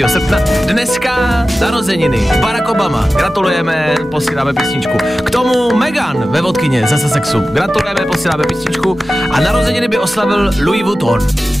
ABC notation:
X:1
M:4/4
L:1/16
Q:"Swing 16ths" 1/4=106
K:D
V:1 name="Steel pan"
f z ^d d2 z B2 B z2 A z2 B z | f z e e2 z d2 c z2 B z4 | f z ^d d2 z B2 B z2 A z2 B z | f z e e2 z d2 c z2 B z4 |
f z ^d d2 z B2 B z2 A z2 B z |]
V:2 name="Marimba"
[F,B,^DA]3 [F,B,DA] z4 [G,B,EB]3 [G,B,EB] z [G,B,EB] z2 | [E,A,DA]3 [E,A,DA] z4 [E,B,CA]3 [E,B,CA] z [E,B,CA] z2 | [F,B,^DA]3 [F,B,DA] z4 [G,B,EB]3 [G,B,EB] z [G,B,EB] z2 | [E,A,DA]3 [E,A,DA] z4 [E,B,CA]3 [E,B,CA] z [E,B,CA] z2 |
[F,B,^DA]3 [F,B,DA] z4 [G,B,EB]3 [G,B,EB] z [G,B,EB] z2 |]